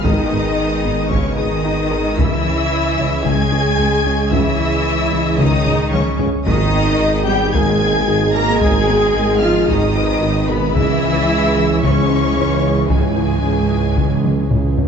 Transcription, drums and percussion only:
0.05 taiko
1.11 taiko
2.19 taiko
3.26 taiko
4.33 taiko
5.39 taiko
5.66 taiko low-mid
5.93 taiko mid
6.20 taiko low
6.46 taiko
7.54 taiko
8.61 taiko
9.69 taiko
10.75 taiko
11.83 taiko
12.90 taiko
13.97 taiko
14.24 taiko mid
14.51 taiko low-mid
14.77 taiko low

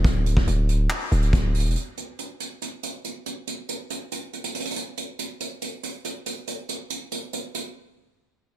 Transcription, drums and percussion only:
0.04 kick, closed hi-hat
0.26 closed hi-hat
0.37 kick
0.47 closed hi-hat
0.69 closed hi-hat
0.90 clap, closed hi-hat
1.12 closed hi-hat
1.22 closed hi-hat
1.33 kick, closed hi-hat
1.54 closed hi-hat, open hi-hat
1.60 closed hi-hat
1.65 closed hi-hat
1.70 closed hi-hat
1.76 closed hi-hat
1.97 closed hi-hat
2.19 closed hi-hat
2.40 closed hi-hat
2.62 closed hi-hat
2.83 closed hi-hat
3.04 closed hi-hat
3.26 closed hi-hat
3.47 closed hi-hat
3.69 closed hi-hat
3.90 closed hi-hat
4.12 closed hi-hat
4.33 closed hi-hat
4.44 closed hi-hat
4.54 closed hi-hat
4.60 closed hi-hat
4.65 closed hi-hat
4.71 closed hi-hat
4.76 closed hi-hat
4.97 closed hi-hat
5.19 closed hi-hat
5.40 closed hi-hat
5.62 closed hi-hat
5.83 closed hi-hat
6.05 closed hi-hat
6.26 closed hi-hat
6.47 closed hi-hat
6.69 closed hi-hat
6.90 closed hi-hat
7.12 closed hi-hat
7.33 closed hi-hat
7.55 closed hi-hat

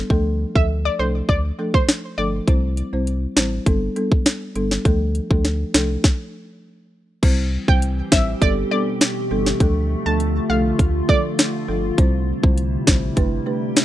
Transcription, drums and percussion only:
0.10 kick
0.55 kick
1.29 kick
1.74 kick
1.89 snare
2.48 kick, closed hi-hat
2.77 closed hi-hat
3.07 closed hi-hat
3.37 snare, closed hi-hat
3.66 kick, closed hi-hat
3.96 closed hi-hat
4.12 kick
4.26 snare, closed hi-hat
4.56 closed hi-hat
4.71 snare
4.85 kick, closed hi-hat
5.15 closed hi-hat
5.31 kick
5.45 snare, closed hi-hat
5.74 snare, closed hi-hat
6.04 kick, snare
7.23 kick, closed hi-hat, crash
7.68 kick
7.82 closed hi-hat
8.12 kick, snare
8.42 kick, closed hi-hat
9.01 snare, closed hi-hat
9.46 snare
9.60 kick, closed hi-hat
10.20 closed hi-hat
10.79 kick, closed hi-hat
11.09 kick
11.39 snare, closed hi-hat
11.98 kick, closed hi-hat
12.44 kick
12.58 closed hi-hat
12.87 kick, snare
13.17 kick, closed hi-hat
13.76 snare, closed hi-hat

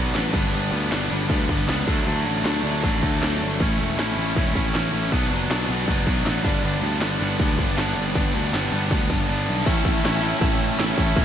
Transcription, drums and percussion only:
0.14 snare, open hi-hat
0.34 kick
0.53 open hi-hat
0.91 snare, open hi-hat
1.29 kick, open hi-hat
1.49 kick
1.68 snare, open hi-hat
1.88 kick
2.07 open hi-hat
2.45 snare, open hi-hat
2.83 kick, open hi-hat
3.03 kick
3.22 snare, open hi-hat
3.60 kick, open hi-hat
3.98 snare, open hi-hat
4.36 kick, open hi-hat
4.55 kick
4.74 snare, open hi-hat
5.12 kick, open hi-hat
5.50 snare, open hi-hat
5.88 kick, open hi-hat
6.07 kick
6.26 snare, open hi-hat
6.45 kick
6.63 open hi-hat
7.01 snare, open hi-hat
7.21 snare
7.39 kick, open hi-hat
7.59 kick
7.77 snare, open hi-hat
8.15 kick, open hi-hat
8.54 snare, open hi-hat
8.91 kick, open hi-hat
9.10 kick
9.29 open hi-hat
9.66 kick, open hi-hat, crash
9.85 kick
10.04 snare, open hi-hat
10.41 kick, open hi-hat
10.79 snare, open hi-hat
10.98 kick
11.16 kick, open hi-hat

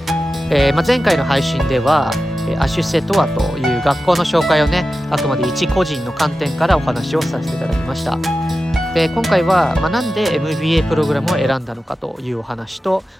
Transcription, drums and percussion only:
0.08 clap
0.34 tambourine
0.59 kick
0.84 tambourine
1.10 clap
1.36 tambourine
1.61 kick
1.87 tambourine
2.13 clap
2.38 tambourine
2.63 kick
2.89 tambourine
3.14 clap
3.39 kick, tambourine
3.91 tambourine
4.16 clap
4.41 tambourine
4.67 kick
4.93 tambourine
5.18 clap
5.44 tambourine
5.69 kick
5.94 tambourine
6.20 clap
6.46 tambourine
6.70 kick
6.96 tambourine
7.22 clap
7.47 tambourine
7.73 kick
7.98 tambourine
8.24 clap
8.49 tambourine
8.74 kick
8.99 tambourine
9.25 clap
9.50 tambourine
9.76 kick
10.00 tambourine
10.26 clap
10.51 tambourine
10.77 kick
11.03 tambourine
11.28 clap

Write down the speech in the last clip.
えーまあ、前回の配信ではアシュセとはという学校の紹介をねあくまで一個人の観点からお話をさせていただきました で今回は、まあ、なんで MBA プログラムを選んだのかというお話と